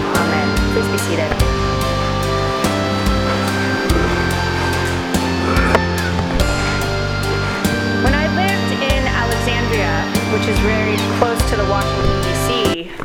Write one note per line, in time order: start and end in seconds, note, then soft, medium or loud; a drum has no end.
0.00 0.15 G2 medium
0.00 0.99 G2 medium
0.00 0.15 D3 medium
0.00 0.16 G3 medium
0.00 0.17 G3 loud
0.00 0.15 A#3 medium
0.00 0.15 A#3 loud
0.00 0.16 D4 medium
0.00 0.17 G4 medium
0.00 11.36 G4 medium
0.00 0.56 A#4 medium
0.00 3.86 D5 medium
0.00 0.16 F5 medium
0.00 1.37 F5 medium
0.00 1.37 A#5 medium
0.14 0.56 G2 medium
0.14 1.24 G2 loud
0.14 0.57 D3 medium
0.14 0.57 G3 medium
0.14 0.58 G3 medium
0.14 0.57 A#3 loud
0.14 0.57 D4 loud
0.14 0.58 G4 loud
0.14 0.99 A#4 medium
0.14 1.05 F5 medium
0.14 snare loud
0.14 ride loud
0.57 0.98 G2 medium
0.57 0.98 D3 loud
0.57 0.98 G3 medium
0.57 1.00 G3 loud
0.57 0.98 A#3 loud
0.57 0.98 D4 loud
0.57 1.00 G4 loud
0.57 1.41 A#4 medium
0.57 kick medium
0.57 ride medium
0.98 1.38 G2 loud
0.98 1.38 D3 medium
0.98 1.40 G3 medium
0.98 1.41 G3 loud
0.98 1.38 A#3 medium
0.98 1.39 D4 medium
0.98 1.42 G4 loud
0.98 ride medium
1.39 2.48 G1 loud
1.39 1.80 C3 medium
1.39 1.81 G3 loud
1.39 1.82 G3 loud
1.39 1.82 C4 loud
1.39 1.83 C4 loud
1.39 1.82 E4 loud
1.39 1.83 G4 loud
1.39 1.83 C5 loud
1.39 2.61 D5 medium
1.39 3.88 E5 medium
1.39 6.36 C6 medium
1.39 kick loud
1.39 ride loud
1.81 2.22 C3 medium
1.81 2.23 G3 medium
1.81 2.24 G3 loud
1.81 2.23 C4 loud
1.81 2.24 C4 loud
1.81 2.23 E4 loud
1.81 2.25 G4 loud
1.81 3.06 C5 medium
1.81 2.65 E5 medium
1.81 ride medium
2.23 2.64 C3 loud
2.23 2.65 G3 medium
2.23 2.66 G3 loud
2.23 2.65 C4 medium
2.23 2.65 C4 loud
2.23 2.65 E4 medium
2.23 2.67 G4 medium
2.23 ride medium
2.64 3.73 G2 loud
2.64 3.06 C3 medium
2.64 3.06 G3 medium
2.64 3.08 G3 medium
2.64 3.06 C4 loud
2.64 3.08 C4 medium
2.64 3.48 D4 medium
2.64 3.07 E4 loud
2.64 3.08 G4 loud
2.64 3.49 C5 loud
2.64 3.48 E5 loud
2.64 snare loud
2.64 ride loud
3.06 3.48 C3 medium
3.06 3.48 G3 medium
3.06 3.50 G3 medium
3.06 3.47 C4 loud
3.06 3.50 C4 loud
3.06 3.48 E4 loud
3.06 3.50 G4 medium
3.06 3.90 C5 medium
3.06 kick medium
3.06 ride medium
3.48 3.88 C3 medium
3.48 3.89 G3 medium
3.48 3.92 G3 loud
3.48 3.88 C4 loud
3.48 3.89 C4 loud
3.48 3.90 D4 medium
3.48 3.88 E4 medium
3.48 3.91 G4 loud
3.48 3.90 G5 medium
3.48 ride medium
3.89 4.98 F1 loud
3.89 4.32 F2 medium
3.89 4.32 C3 loud
3.89 4.30 F3 loud
3.89 4.33 F3 loud
3.89 4.30 C4 loud
3.89 4.32 F4 loud
3.89 4.31 A4 loud
3.89 4.32 C5 loud
3.89 11.36 F5 medium
3.89 5.19 G5 medium
3.89 6.38 A5 medium
3.89 kick loud
3.89 ride loud
4.31 4.73 F2 medium
4.31 4.74 C3 medium
4.31 4.72 F3 medium
4.31 4.75 F3 loud
4.31 4.72 C4 medium
4.31 4.73 F4 medium
4.31 4.73 A4 loud
4.31 5.15 F5 medium
4.31 ride medium
4.73 5.14 F2 medium
4.73 5.15 C3 loud
4.73 5.14 F3 medium
4.73 5.16 F3 medium
4.73 5.13 C4 medium
4.73 5.15 F4 medium
4.73 5.14 A4 medium
4.73 ride medium
5.14 5.55 F2 medium
5.14 6.23 F2 medium
5.14 5.56 C3 medium
5.14 5.55 F3 medium
5.14 5.57 F3 medium
5.14 5.55 C4 loud
5.14 5.56 F4 loud
5.14 5.56 A4 loud
5.14 5.98 C5 medium
5.14 6.05 A5 loud
5.14 snare loud
5.14 ride loud
5.56 5.96 F2 medium
5.56 5.97 C3 medium
5.56 5.96 F3 medium
5.56 5.99 F3 medium
5.56 5.97 C4 medium
5.56 5.98 F4 loud
5.56 5.98 A4 loud
5.56 kick medium
5.56 ride medium
5.97 6.37 F2 medium
5.97 6.37 C3 medium
5.97 6.39 F3 medium
5.97 6.40 F3 medium
5.97 6.37 C4 medium
5.97 6.40 F4 medium
5.97 6.38 A4 medium
5.97 ride medium
6.39 7.48 G1 loud
6.39 6.81 G2 medium
6.39 8.90 G2 medium
6.39 6.81 D3 loud
6.39 6.80 G3 loud
6.39 6.83 G3 loud
6.39 6.81 A#3 loud
6.39 6.81 D4 loud
6.39 6.82 G4 loud
6.39 6.81 D5 loud
6.39 7.61 F5 medium
6.39 11.36 A#5 medium
6.39 11.36 D6 medium
6.39 kick loud
6.39 crash loud
6.80 7.22 G2 medium
6.80 7.22 D3 medium
6.80 7.22 G3 medium
6.80 7.24 G3 loud
6.80 7.23 A#3 medium
6.80 7.23 D4 medium
6.80 7.24 G4 medium
6.80 8.06 A#4 medium
6.80 7.65 F5 medium
6.80 ride medium
7.23 7.64 G2 medium
7.23 7.64 D3 medium
7.23 7.64 G3 medium
7.23 7.66 G3 loud
7.23 7.64 A#3 medium
7.23 7.65 D4 medium
7.23 7.65 G4 medium
7.23 ride medium
7.64 8.06 G2 medium
7.64 8.73 G2 medium
7.64 8.05 D3 medium
7.64 8.06 G3 medium
7.64 8.07 G3 medium
7.64 8.06 A#3 loud
7.64 8.07 D4 medium
7.64 8.07 G4 medium
7.64 8.48 A#4 medium
7.64 8.50 G5 loud
7.64 snare loud
7.64 ride loud
8.06 8.47 G2 medium
8.06 8.47 D3 medium
8.06 8.47 G3 medium
8.06 8.48 G3 loud
8.06 8.47 A#3 medium
8.06 8.48 D4 loud
8.06 8.48 G4 medium
8.06 9.31 A#4 medium
8.06 kick medium
8.06 ride medium
8.47 8.89 G2 medium
8.47 8.89 D3 medium
8.47 8.88 G3 medium
8.47 8.91 G3 loud
8.47 8.88 A#3 medium
8.47 8.89 D4 loud
8.47 8.90 G4 medium
8.47 8.89 A#5 medium
8.47 ride medium
8.89 9.98 G1 loud
8.89 9.31 G2 medium
8.89 10.99 G2 medium
8.89 9.31 D3 loud
8.89 9.29 G3 loud
8.89 9.33 G3 loud
8.89 9.29 A#3 loud
8.89 9.31 D4 loud
8.89 9.31 G4 loud
8.89 9.31 D5 loud
8.89 10.15 A#5 loud
8.89 kick loud
8.89 ride loud
9.30 9.72 G2 medium
9.30 9.72 D3 medium
9.30 9.71 G3 medium
9.30 9.73 G3 loud
9.30 9.71 A#3 loud
9.30 9.72 D4 medium
9.30 9.73 G4 loud
9.30 10.55 A#4 medium
9.30 10.15 F5 medium
9.30 ride medium
9.72 10.13 G2 medium
9.72 10.14 D3 loud
9.72 10.13 G3 medium
9.72 10.15 G3 loud
9.72 10.13 A#3 medium
9.72 10.14 D4 medium
9.72 10.15 G4 medium
9.72 ride medium
10.14 10.55 G2 medium
10.14 11.23 G2 medium
10.14 10.55 D3 medium
10.14 10.55 G3 medium
10.14 10.57 G3 loud
10.14 10.56 A#3 loud
10.14 10.56 D4 loud
10.14 10.57 G4 loud
10.14 10.98 A#4 medium
10.14 11.05 D6 loud
10.14 snare loud
10.14 ride loud
10.56 10.96 G2 medium
10.56 10.98 D3 loud
10.56 10.97 G3 medium
10.56 10.99 G3 loud
10.56 10.97 A#3 medium
10.56 10.98 D4 medium
10.56 10.99 G4 medium
10.56 11.40 A#4 medium
10.56 kick medium
10.56 ride medium
10.97 11.37 G2 medium
10.97 11.38 D3 medium
10.97 11.38 G3 medium
10.97 11.40 G3 loud
10.97 11.37 A#3 medium
10.97 11.38 D4 loud
10.97 11.40 G4 medium
10.97 ride medium
11.38 12.48 G1 loud
11.38 11.80 C3 medium
11.38 11.80 G3 loud
11.38 11.81 G3 loud
11.38 11.81 C4 loud
11.38 11.82 C4 loud
11.38 11.81 E4 loud
11.38 12.74 G4 medium
11.38 11.82 G4 loud
11.38 11.82 C5 loud
11.38 12.66 D5 loud
11.38 12.74 E5 medium
11.38 12.74 C6 medium
11.38 12.74 D6 medium
11.38 kick loud
11.38 ride loud
11.81 12.21 C3 medium
11.81 12.22 G3 medium
11.81 12.23 G3 loud
11.81 12.23 C4 medium
11.81 12.23 C4 loud
11.81 12.23 E4 loud
11.81 12.24 G4 loud
11.81 12.74 C5 medium
11.81 12.65 E5 medium
11.81 ride medium
12.22 12.63 C3 loud
12.22 12.64 G3 medium
12.22 12.65 G3 loud
12.22 12.64 C4 medium
12.22 12.65 C4 loud
12.22 12.64 E4 medium
12.22 12.66 G4 loud
12.22 ride medium
12.64 12.74 G2 loud
12.64 12.74 C3 medium
12.64 12.74 G3 medium
12.64 12.74 C4 medium
12.64 12.74 D4 medium
12.64 12.74 E4 medium
12.64 12.74 G4 loud
12.64 12.74 C5 loud
12.64 12.74 E5 loud
12.64 snare loud
12.64 ride loud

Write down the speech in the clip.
Amen. Please be seated. When I lived in Alexandria, which is very close to the Washington, D.C.